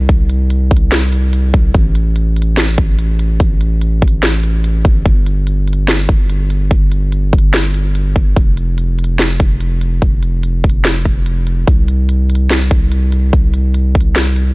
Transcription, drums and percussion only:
0.09 kick loud
0.09 closed hi-hat medium
0.30 closed hi-hat medium
0.50 closed hi-hat medium
0.71 kick loud
0.71 closed hi-hat medium
0.77 closed hi-hat medium
0.92 snare loud
0.92 closed hi-hat medium
1.13 closed hi-hat medium
1.33 closed hi-hat medium
1.54 kick loud
1.54 closed hi-hat medium
1.74 kick loud
1.74 closed hi-hat medium
1.95 closed hi-hat medium
2.16 closed hi-hat medium
2.37 closed hi-hat medium
2.42 closed hi-hat medium
2.57 snare loud
2.57 closed hi-hat medium
2.78 kick loud
2.78 closed hi-hat medium
2.99 closed hi-hat medium
3.19 closed hi-hat medium
3.40 kick loud
3.40 closed hi-hat medium
3.61 closed hi-hat medium
3.82 closed hi-hat medium
4.02 kick loud
4.02 closed hi-hat soft
4.08 closed hi-hat medium
4.23 snare loud
4.23 closed hi-hat medium
4.44 closed hi-hat medium
4.64 closed hi-hat medium
4.85 kick loud
4.85 closed hi-hat medium
5.06 kick loud
5.06 closed hi-hat medium
5.26 closed hi-hat medium
5.47 closed hi-hat medium
5.68 closed hi-hat soft
5.73 closed hi-hat medium
5.88 snare loud
5.88 closed hi-hat medium
6.09 kick loud
6.09 closed hi-hat medium
6.30 closed hi-hat medium
6.50 closed hi-hat medium
6.71 kick loud
6.71 closed hi-hat medium
6.92 closed hi-hat medium
7.12 closed hi-hat medium
7.33 kick loud
7.33 closed hi-hat soft
7.38 closed hi-hat medium
7.54 snare loud
7.54 closed hi-hat medium
7.74 closed hi-hat medium
7.95 closed hi-hat medium
8.16 kick loud
8.16 closed hi-hat medium
8.36 kick loud
8.36 closed hi-hat medium
8.57 closed hi-hat medium
8.78 closed hi-hat medium
8.99 closed hi-hat medium
9.04 closed hi-hat medium
9.19 snare loud
9.19 closed hi-hat medium
9.40 kick loud
9.40 closed hi-hat medium
9.61 closed hi-hat medium
9.81 closed hi-hat medium
10.02 kick loud
10.02 closed hi-hat medium
10.23 closed hi-hat medium
10.43 closed hi-hat medium
10.64 kick loud
10.64 closed hi-hat medium
10.70 closed hi-hat medium
10.85 snare loud
10.85 closed hi-hat medium
11.05 kick medium
11.05 closed hi-hat medium
11.26 closed hi-hat medium
11.47 closed hi-hat medium
11.68 kick loud
11.68 closed hi-hat medium
11.88 closed hi-hat medium
12.09 closed hi-hat medium
12.30 closed hi-hat medium
12.35 closed hi-hat medium
12.50 snare loud
12.50 closed hi-hat medium
12.71 kick loud
12.71 closed hi-hat medium
12.92 closed hi-hat medium
13.12 closed hi-hat medium
13.33 kick loud
13.33 closed hi-hat medium
13.54 closed hi-hat medium
13.74 closed hi-hat medium
13.95 kick loud
13.95 closed hi-hat medium
14.01 closed hi-hat medium
14.16 snare loud
14.16 closed hi-hat medium
14.36 closed hi-hat medium

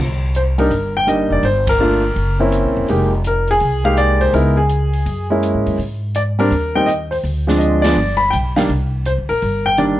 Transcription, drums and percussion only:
0.35 closed hi-hat soft
0.58 open hi-hat soft
0.71 open hi-hat soft
1.08 closed hi-hat soft
1.43 open hi-hat soft
1.67 kick medium
1.67 ride medium
2.16 open hi-hat soft
2.52 closed hi-hat soft
2.88 open hi-hat soft
3.24 closed hi-hat soft
3.48 open hi-hat soft
3.60 open hi-hat soft
3.97 closed hi-hat soft
4.21 open hi-hat soft
4.34 open hi-hat soft
4.69 closed hi-hat soft
4.93 open hi-hat soft
5.06 open hi-hat soft
5.43 closed hi-hat soft
5.67 open hi-hat soft
5.79 open hi-hat soft
6.15 closed hi-hat medium
6.39 open hi-hat soft
6.52 open hi-hat soft
6.88 closed hi-hat soft
7.12 open hi-hat soft
7.25 open hi-hat soft
7.48 snare soft
7.61 closed hi-hat medium
7.84 snare medium
7.84 ride medium
8.33 closed hi-hat soft
8.57 snare soft
8.57 open hi-hat soft
8.69 open hi-hat soft
9.05 closed hi-hat soft
9.29 open hi-hat soft
9.42 open hi-hat soft
9.78 closed hi-hat soft

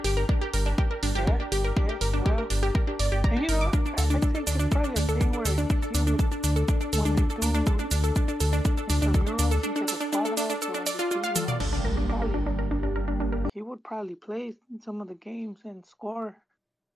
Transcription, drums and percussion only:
0.04 open hi-hat loud
0.29 kick loud
0.54 open hi-hat loud
0.78 kick loud
1.03 open hi-hat loud
1.27 kick loud
1.52 open hi-hat loud
1.77 kick loud
2.01 open hi-hat loud
2.26 kick loud
2.50 open hi-hat loud
2.75 kick loud
2.99 open hi-hat loud
3.24 kick loud
3.49 open hi-hat loud
3.73 kick loud
3.73 shaker soft
3.86 shaker soft
3.98 open hi-hat loud
3.98 shaker medium
4.10 shaker soft
4.22 kick loud
4.22 shaker soft
4.35 shaker soft
4.47 open hi-hat loud
4.47 shaker medium
4.60 shaker soft
4.72 kick loud
4.72 shaker soft
4.84 shaker soft
4.96 open hi-hat loud
4.96 shaker medium
5.09 shaker soft
5.21 kick loud
5.21 shaker soft
5.33 shaker soft
5.45 open hi-hat loud
5.45 shaker medium
5.58 shaker soft
5.70 kick loud
5.70 shaker soft
5.82 shaker soft
5.95 open hi-hat loud
5.95 shaker medium
6.07 shaker soft
6.19 kick loud
6.19 shaker soft
6.32 shaker soft
6.44 open hi-hat medium
6.44 shaker medium
6.56 shaker soft
6.68 kick loud
6.68 shaker soft
6.81 shaker soft
6.93 open hi-hat medium
6.93 shaker medium
7.05 shaker soft
7.18 kick loud
7.18 shaker soft
7.30 shaker soft
7.42 open hi-hat loud
7.42 shaker medium
7.55 shaker soft
7.67 kick loud
7.67 shaker soft
7.79 shaker soft
7.91 open hi-hat loud
7.91 shaker medium
8.04 shaker soft
8.16 kick loud
8.16 shaker soft
8.28 shaker soft
8.40 open hi-hat medium
8.40 shaker medium
8.53 shaker soft
8.65 kick loud
8.65 shaker soft
8.78 shaker soft
8.90 open hi-hat medium
8.90 shaker medium
9.02 shaker soft
9.14 kick loud
9.14 shaker soft
9.27 shaker soft
9.39 open hi-hat medium
9.39 shaker medium
9.51 shaker soft
9.63 shaker soft
9.76 shaker soft
9.88 open hi-hat loud
9.88 shaker medium
10.01 shaker soft
10.13 shaker soft
10.25 shaker soft
10.37 open hi-hat loud
10.37 shaker medium
10.50 shaker soft
10.62 shaker soft
10.74 shaker soft
10.86 open hi-hat loud
10.86 shaker medium
10.99 shaker soft
11.11 shaker soft
11.24 shaker soft
11.36 open hi-hat loud
11.36 high tom medium
11.36 shaker medium
11.48 mid tom medium
11.48 shaker soft
11.60 crash medium

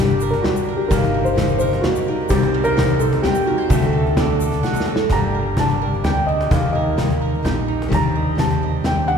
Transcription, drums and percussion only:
0.09 cajon slap soft
0.09 shaker soft
0.20 cajon slap soft
0.20 shaker loud
0.34 cajon slap medium
0.44 cajon bass medium
0.44 snare medium
0.44 cajon slap soft
0.44 ride medium
0.56 shaker medium
0.91 kick medium
0.91 cajon bass medium
0.91 ride medium
0.91 shaker loud
1.04 cajon slap medium
1.26 shaker medium
1.37 cajon bass medium
1.37 snare medium
1.37 ride medium
1.49 cajon slap soft
1.49 shaker soft
1.60 cajon slap soft
1.60 shaker medium
1.73 cajon slap medium
1.84 cajon bass medium
1.84 snare medium
1.84 cajon slap soft
1.84 ride medium
1.96 shaker medium
2.20 cajon slap soft
2.29 cajon bass medium
2.29 kick medium
2.29 ride medium
2.29 shaker medium
2.43 cajon slap medium
2.54 ride medium
2.64 shaker medium
2.77 cajon bass loud
2.77 snare medium
2.77 ride medium
2.89 cajon slap soft
2.89 shaker soft
3.00 cajon slap soft
3.00 shaker medium
3.13 cajon slap medium
3.24 cajon bass medium
3.24 snare medium
3.24 cajon slap soft
3.24 ride medium
3.35 shaker medium
3.60 cajon slap soft
3.70 kick medium
3.70 cajon bass loud
3.70 ride soft
3.70 shaker loud
3.83 cajon slap medium
4.06 cajon slap soft
4.17 cajon bass medium
4.17 cajon slap soft
4.17 snare medium
4.17 ride soft
4.17 shaker soft
4.29 cajon slap soft
4.41 shaker loud
4.52 cajon bass medium
4.63 cajon bass medium
4.63 snare medium
4.74 cajon bass medium
4.74 shaker medium
4.80 snare medium
4.86 cajon slap medium
4.96 snare medium
4.96 cajon slap medium
5.10 cajon bass medium
5.10 kick medium
5.10 closed hi-hat soft
5.57 cajon bass medium
5.57 snare medium
5.57 closed hi-hat soft
5.70 cajon slap medium
5.93 cajon slap soft
6.04 cajon bass medium
6.04 cajon slap soft
6.04 snare medium
6.04 closed hi-hat soft
6.28 cajon slap soft
6.41 cajon slap medium
6.51 kick medium
6.51 cajon bass loud
6.51 closed hi-hat soft
6.98 cajon bass medium
6.98 snare medium
6.98 closed hi-hat soft
7.10 cajon slap medium
7.34 cajon slap soft
7.45 cajon bass medium
7.45 cajon slap soft
7.45 snare medium
7.45 closed hi-hat soft
7.69 cajon slap soft
7.82 cajon slap medium
7.92 kick medium
7.92 cajon bass medium
7.92 closed hi-hat soft
8.38 cajon bass medium
8.38 snare medium
8.38 closed hi-hat soft
8.50 cajon slap medium
8.84 cajon bass medium
8.84 snare medium
8.84 cajon slap soft
8.84 closed hi-hat medium
9.09 cajon slap soft

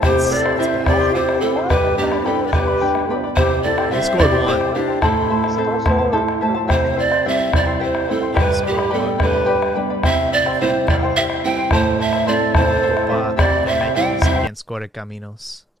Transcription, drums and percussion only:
0.03 bombo rim medium
0.03 bombo low medium
0.46 bombo rim medium
0.73 bombo rim soft
0.86 bombo rim medium
0.86 bombo low medium
1.29 bombo rim medium
1.57 bombo rim soft
1.70 bombo rim medium
1.70 bombo low medium
2.12 bombo rim medium
2.39 bombo rim soft
2.53 bombo rim medium
2.53 bombo low medium
2.95 bombo rim medium
3.24 bombo rim soft
3.37 bombo rim medium
3.37 bombo low medium
3.78 bombo rim medium
4.06 bombo rim soft
4.20 bombo rim medium
4.20 bombo low medium
4.61 bombo rim soft
4.89 bombo rim soft
5.02 bombo rim medium
5.02 bombo low medium
5.44 bombo rim soft
5.72 bombo rim soft
5.86 bombo rim medium
5.86 bombo low medium
6.00 bombo rim soft
6.28 bombo rim medium
6.70 bombo rim medium
6.70 bombo low medium
7.12 bombo rim medium
7.40 bombo rim soft
7.53 bombo rim medium
7.53 bombo low medium
7.95 bombo rim medium
8.23 bombo rim soft
8.37 bombo rim medium
8.37 bombo low medium
8.79 bombo rim medium
9.07 bombo rim soft
9.20 bombo rim medium
9.20 bombo low medium
9.62 bombo rim medium
9.90 bombo rim soft
10.03 bombo rim medium
10.03 bombo low medium
10.46 bombo rim medium
10.74 bombo rim soft
10.88 bombo rim medium
10.88 bombo low medium
11.30 bombo rim medium
11.57 bombo rim soft
11.71 bombo rim medium
11.71 bombo low medium
11.85 bombo rim soft
11.99 bombo rim soft
12.13 bombo rim medium
12.41 bombo rim soft
12.55 bombo rim medium
12.55 bombo low medium
12.97 bombo rim medium
13.39 bombo rim medium
13.39 bombo low medium
13.81 bombo rim medium
14.09 bombo rim soft
14.22 bombo rim medium
14.22 bombo low medium

